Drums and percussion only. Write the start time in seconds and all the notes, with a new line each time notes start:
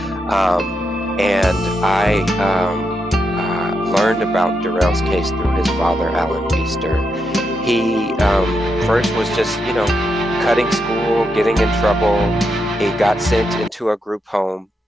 1.43 kick, closed hi-hat, crash
2.28 snare, closed hi-hat, tambourine
3.11 kick, closed hi-hat
3.97 snare, closed hi-hat, tambourine
4.81 closed hi-hat
5.65 snare, closed hi-hat, tambourine
6.50 kick, closed hi-hat
6.92 kick
7.35 snare, closed hi-hat, tambourine
8.19 kick, closed hi-hat
9.04 snare, closed hi-hat, tambourine
9.87 kick, closed hi-hat
10.72 snare, closed hi-hat, tambourine
11.57 closed hi-hat
12.41 snare, closed hi-hat, tambourine
13.25 kick, closed hi-hat